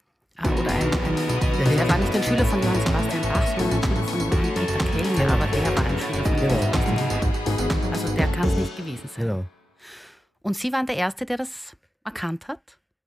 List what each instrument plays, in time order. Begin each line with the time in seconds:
0.44 analog synth bass B1, grand piano B2 B3 D#4 F#4 B4, synth arpeggio sound D#3, lead electric guitar D#4 F#4, string section B4 D#5 F#5 D#6, kick, closed hi-hat, tambourine
0.57 synth arpeggio sound F#3, closed hi-hat, tambourine
0.69 analog synth bass F#1, synth arpeggio sound B3, lead electric guitar G#4 B4, open hi-hat
0.81 analog synth bass B1, synth arpeggio sound D#4, closed hi-hat, tambourine
0.93 analog synth bass B1, synth arpeggio sound D#3, kick, snare, clap, closed hi-hat, tambourine
1.05 analog synth bass B1, synth arpeggio sound F#3, closed hi-hat, tambourine
1.17 synth arpeggio sound B3, open hi-hat
1.29 analog synth bass B1, synth arpeggio sound D#4, closed hi-hat, tambourine
1.41 analog synth bass B1, synth arpeggio sound D#3, lead electric guitar F#4 B4, kick, closed hi-hat, tambourine
1.54 synth arpeggio sound F#3, closed hi-hat, tambourine
1.65 analog synth bass B1, grand piano B2 B3 D#4 F#4 B4, synth arpeggio sound B3, open hi-hat
1.77 analog synth bass B1, synth arpeggio sound D#4, lead electric guitar A4 C#5, closed hi-hat, tambourine
1.90 analog synth bass B1, synth arpeggio sound D#3, kick, snare, clap, closed hi-hat, tambourine
2.02 analog synth bass F#1, synth arpeggio sound F#3, closed hi-hat, tambourine
2.14 synth arpeggio sound B3, lead electric guitar B4 D#5, open hi-hat
2.26 analog synth bass B1, synth arpeggio sound D#4, closed hi-hat, tambourine
2.38 analog synth bass A1, grand piano A2 B3 C#4 E4 A4, synth arpeggio sound E3, lead electric guitar A4 C#5, string section E5 A5 C#6, kick, closed hi-hat, tambourine
2.50 synth arpeggio sound A3, closed hi-hat, tambourine
2.62 analog synth bass A1, synth arpeggio sound B3, open hi-hat
2.74 analog synth bass A1, synth arpeggio sound C#4, closed hi-hat, tambourine
2.86 analog synth bass A1, synth arpeggio sound E3, kick, snare, clap, closed hi-hat, tambourine
2.99 analog synth bass A2, synth arpeggio sound A3, closed hi-hat, tambourine
3.11 synth arpeggio sound B3, lead electric guitar C#5 E5, open hi-hat
3.23 analog synth bass A1, synth arpeggio sound C#4, closed hi-hat, tambourine
3.35 analog synth bass A1, synth arpeggio sound E3, kick, closed hi-hat, tambourine
3.47 synth arpeggio sound A3, closed hi-hat, tambourine
3.59 analog synth bass A1, grand piano A2 B3 C#4 E4 A4, synth arpeggio sound B3, open hi-hat
3.71 analog synth bass A1, synth arpeggio sound C#4, snare, closed hi-hat, tambourine
3.83 analog synth bass A1, synth arpeggio sound E3, kick, snare, clap, closed hi-hat, tambourine
3.95 analog synth bass A1, synth arpeggio sound A3, closed hi-hat, tambourine
4.08 synth arpeggio sound B3, open hi-hat
4.20 analog synth bass A1, synth arpeggio sound C#4, closed hi-hat, tambourine
4.32 analog synth bass F#1, synth arpeggio sound F#3, grand piano A3 C#4 F#4 A4, string section A3 C#5 F#5, lead electric guitar C#4 F#4, kick, closed hi-hat, tambourine
4.44 synth arpeggio sound A3, closed hi-hat, tambourine
4.56 analog synth bass F#2, synth arpeggio sound C#4, lead electric guitar F#4 A4, open hi-hat
4.68 analog synth bass F#1, synth arpeggio sound F#4, closed hi-hat, tambourine
4.80 analog synth bass F#1, synth arpeggio sound F#3, kick, snare, clap, closed hi-hat, tambourine
4.92 analog synth bass F#1, synth arpeggio sound A3, closed hi-hat, tambourine
5.04 synth arpeggio sound C#4, open hi-hat
5.16 analog synth bass F#1, synth arpeggio sound F#4, closed hi-hat, tambourine
5.29 analog synth bass F#1, synth arpeggio sound F#3, lead electric guitar F#4 A4, kick, closed hi-hat, tambourine
5.41 synth arpeggio sound A3, closed hi-hat, tambourine
5.53 analog synth bass F#1, grand piano A3 C#4 F#4 C#5, synth arpeggio sound C#4, open hi-hat
5.65 analog synth bass F#1, synth arpeggio sound F#4, lead electric guitar G#4 B4, closed hi-hat, tambourine
5.77 analog synth bass F#1, synth arpeggio sound F#3, kick, snare, clap, closed hi-hat, tambourine
5.89 analog synth bass F#2, synth arpeggio sound A3, closed hi-hat, tambourine
6.01 synth arpeggio sound C#4, lead electric guitar A4 C#5, open hi-hat
6.13 analog synth bass F#1, synth arpeggio sound F#4, closed hi-hat, tambourine
6.25 analog synth bass G#1, grand piano G#2 B3 D#4 F#4 G#4, synth arpeggio sound D#3, string section G#4 D#5 B5, lead electric guitar B4 D#5, kick, closed hi-hat, tambourine
6.38 synth arpeggio sound F#3, closed hi-hat, tambourine
6.50 analog synth bass G#1, synth arpeggio sound G#3, lead electric guitar C#5 E5, open hi-hat
6.62 analog synth bass G#1, synth arpeggio sound B3, closed hi-hat, tambourine
6.74 analog synth bass G#1, synth arpeggio sound D#3, lead electric guitar D#5 F#5, kick, snare, clap, closed hi-hat, tambourine
6.86 analog synth bass G#2, synth arpeggio sound F#3, closed hi-hat, tambourine
6.98 synth arpeggio sound G#3, open hi-hat
7.10 analog synth bass G#1, synth arpeggio sound B3, closed hi-hat, tambourine
7.22 analog synth bass G#1, synth arpeggio sound D#3, kick, closed hi-hat, tambourine
7.34 synth arpeggio sound F#3, closed hi-hat, tambourine
7.46 analog synth bass G#1, grand piano G#2 B3 D#4 F#4 G#4, synth arpeggio sound G#3, open hi-hat
7.58 analog synth bass G#1, synth arpeggio sound B3, snare, closed hi-hat, tambourine
7.70 analog synth bass G#1, synth arpeggio sound D#3, kick, snare, clap, closed hi-hat, tambourine
7.82 analog synth bass G#1, synth arpeggio sound F#3, closed hi-hat, tambourine
7.95 synth arpeggio sound G#3, open hi-hat
8.07 analog synth bass G#1, synth arpeggio sound B3, closed hi-hat, tambourine
8.19 analog synth bass F#1, string section F#3 F#4 C#5 A5, synth arpeggio sound F#3, grand piano A3 C#4 F#4 A4, kick, snare
8.43 analog synth bass F#1, synth arpeggio sound F#3, grand piano A3 C#4 F#4 A4, kick, crash